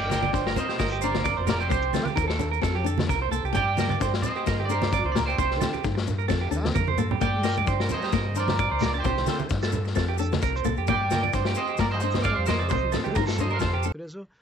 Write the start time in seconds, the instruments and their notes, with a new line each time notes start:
Already playing: fingered electric bass G1, clean electric guitar D5 G5
0.10 clean electric guitar A#4, muted nylon-string guitar stroke, snare, high conga, maracas
0.23 clean electric guitar D5, high conga, maracas
0.33 fingered electric bass G1, nylon-string guitar D4, clean electric guitar C5, kick, snare, maracas
0.46 clean electric guitar A#4, snare
0.56 nylon-string guitar C4, clean electric guitar C5 D#5, low conga, maracas
0.69 clean electric guitar G4, snare, maracas
0.78 fingered electric bass G1, nylon-string guitar A#3, clean electric guitar A#4, kick, snare, maracas
0.92 clean electric guitar G4
1.01 nylon-string guitar D4, clean electric guitar A#4 C5 D5, maracas
1.14 snare, high conga, maracas
1.24 nylon-string guitar C4, clean electric guitar D5, kick, snare, maracas
1.37 fingered electric bass F1, clean electric guitar C5
1.47 nylon-string guitar A#3, clean electric guitar A#4 D5, snare, low conga, maracas
1.59 clean electric guitar G4 C5 D5, maracas
1.69 fingered electric bass C2, nylon-string guitar C4, clean electric guitar C5, kick, low conga, maracas
1.93 nylon-string guitar C4, clean electric guitar A4, snare, high conga, maracas
2.05 clean electric guitar G4, high conga, maracas
2.15 fingered electric bass D#2, nylon-string guitar D#4, clean electric guitar A#4, kick, maracas
2.28 clean electric guitar A4, snare
2.39 nylon-string guitar D4, low conga, maracas
2.51 clean electric guitar A#4, maracas
2.61 fingered electric bass F2, nylon-string guitar C4, clean electric guitar A4, kick, snare, maracas
2.75 clean electric guitar G4
2.84 nylon-string guitar D4, clean electric guitar A4, maracas
2.98 snare, high conga, maracas
3.07 fingered electric bass C2, nylon-string guitar C4, clean electric guitar A#4, kick, snare, maracas
3.22 clean electric guitar C5
3.31 fingered electric bass C2, nylon-string guitar A#3, clean electric guitar A4, maracas
3.43 fingered electric bass C2, clean electric guitar G4, maracas
3.53 fingered electric bass G2, clean electric guitar D5 G5, muted nylon-string guitar stroke, kick, low conga, maracas
3.77 nylon-string guitar A#3, clean electric guitar A#4, snare, high conga, maracas
3.89 clean electric guitar D5, high conga, maracas
4.00 fingered electric bass G2, nylon-string guitar D4, clean electric guitar C5, kick, snare, maracas
4.14 snare
4.22 nylon-string guitar C4, clean electric guitar D#5, low conga, maracas
4.26 clean electric guitar C5
4.36 clean electric guitar G4, maracas
4.46 fingered electric bass G2, nylon-string guitar A#3, clean electric guitar A#4, kick, snare, maracas
4.60 clean electric guitar G4
4.65 clean electric guitar D5
4.69 nylon-string guitar D4, clean electric guitar A#4 C5, maracas
4.82 snare, high conga, maracas
4.92 nylon-string guitar C4, clean electric guitar D5, kick, snare, maracas
5.04 fingered electric bass C#2, clean electric guitar C5
5.12 clean electric guitar A#4 D5, snare
5.16 nylon-string guitar A#3, low conga, maracas
5.26 clean electric guitar G4 C5 D5, maracas
5.38 fingered electric bass C2, nylon-string guitar C4, clean electric guitar C5, kick, low conga, maracas
5.51 snare
5.61 nylon-string guitar C4, clean electric guitar A4, snare, high conga, low conga, maracas
5.73 clean electric guitar G4, high conga, maracas
5.84 fingered electric bass G2, nylon-string guitar D#4, kick, snare, maracas
5.95 muted clean electric guitar stroke, snare
6.07 nylon-string guitar D4, low conga, maracas
6.19 clean electric guitar A#4, maracas
6.28 fingered electric bass F2, nylon-string guitar C4, clean electric guitar A4, kick, snare, high conga, maracas
6.41 clean electric guitar G4
6.51 fingered electric bass D#2, nylon-string guitar D4, clean electric guitar A4, maracas
6.65 snare, high conga, maracas
6.74 fingered electric bass F2, nylon-string guitar C4, clean electric guitar A#4, kick, high conga, maracas
6.88 clean electric guitar C5, high conga
6.97 fingered electric bass G2, nylon-string guitar A#3, clean electric guitar A4, low conga, maracas
7.11 clean electric guitar G4, low conga
7.21 fingered electric bass G2, nylon-string guitar A#3, clean electric guitar D5 G5, kick, low conga, maracas
7.44 clean electric guitar A#4, muted nylon-string guitar stroke, snare, maracas
7.57 clean electric guitar D5, high conga, maracas
7.66 fingered electric bass G2, nylon-string guitar D4, clean electric guitar C5, kick, maracas
7.80 clean electric guitar A#4, snare
7.89 nylon-string guitar C4, clean electric guitar C5, low conga, maracas
7.94 clean electric guitar D#5
8.02 clean electric guitar G4, snare, maracas
8.12 fingered electric bass G2, nylon-string guitar A#3, clean electric guitar A#4, kick, snare, maracas
8.35 nylon-string guitar D4, clean electric guitar A#4 C5, maracas
8.40 clean electric guitar D5
8.48 snare, high conga, maracas
8.59 nylon-string guitar C4, clean electric guitar D5, kick, maracas
8.71 fingered electric bass C#2, clean electric guitar C5
8.81 nylon-string guitar A#3, clean electric guitar A#4, snare, low conga
8.86 clean electric guitar D5
8.94 clean electric guitar D5, maracas
8.98 clean electric guitar G4 C5
9.04 fingered electric bass C2, nylon-string guitar C4, clean electric guitar C5, kick, low conga, maracas
9.17 snare
9.26 nylon-string guitar C4, clean electric guitar A4, snare, high conga, maracas
9.39 muted clean electric guitar stroke, high conga, maracas
9.49 fingered electric bass G2, nylon-string guitar D#4, kick, snare, maracas
9.63 clean electric guitar A4, snare
9.72 nylon-string guitar D4, low conga, maracas
9.85 muted clean electric guitar stroke, snare, maracas
9.95 fingered electric bass F2, nylon-string guitar C4, clean electric guitar A4, kick, snare, maracas
10.09 clean electric guitar G4
10.18 nylon-string guitar D4, clean electric guitar A4, maracas
10.32 snare, high conga, maracas
10.42 fingered electric bass C2, nylon-string guitar C4, clean electric guitar A#4, kick, maracas
10.56 clean electric guitar C5
10.64 fingered electric bass C2, nylon-string guitar A#3, clean electric guitar A4, low conga, maracas
10.77 fingered electric bass F2, clean electric guitar G4, maracas
10.87 fingered electric bass G2, nylon-string guitar A#3, clean electric guitar D5 G5, kick, low conga, maracas
11.11 nylon-string guitar A#3, clean electric guitar A#4, snare, high conga, maracas
11.23 clean electric guitar D5, high conga, maracas
11.33 fingered electric bass G2, nylon-string guitar D4, clean electric guitar C5, kick, snare, maracas
11.45 clean electric guitar G4, snare
11.55 nylon-string guitar C4, clean electric guitar C5 D#5, maracas
11.68 clean electric guitar G4, maracas
11.77 fingered electric bass G2, nylon-string guitar A#3, clean electric guitar A#4 D5, kick, snare, maracas
11.91 clean electric guitar C5 D#5
12.00 nylon-string guitar D4, clean electric guitar C5, maracas
12.13 snare, high conga, maracas
12.22 nylon-string guitar C4, clean electric guitar D5 F5, kick, maracas
12.36 fingered electric bass F2, clean electric guitar C5
12.46 nylon-string guitar A#3, clean electric guitar A#4 C5 D#5, snare, low conga, maracas
12.59 clean electric guitar D5, maracas
12.69 fingered electric bass C2, nylon-string guitar C4, clean electric guitar C5, kick, low conga, maracas
12.92 nylon-string guitar C4, clean electric guitar A4, snare, high conga, low conga, maracas
13.04 clean electric guitar G4, high conga, maracas
13.15 fingered electric bass G2, nylon-string guitar D#4, clean electric guitar A#4, kick, snare, maracas
13.27 clean electric guitar A4, snare
13.38 nylon-string guitar D4, clean electric guitar C5 D#5, low conga, maracas
13.50 clean electric guitar A#4 C5, maracas
13.55 clean electric guitar F5
13.60 fingered electric bass F2, clean electric guitar A4, muted nylon-string guitar stroke, kick, snare, high conga, maracas
13.74 clean electric guitar G4
13.83 nylon-string guitar D4, clean electric guitar A4, maracas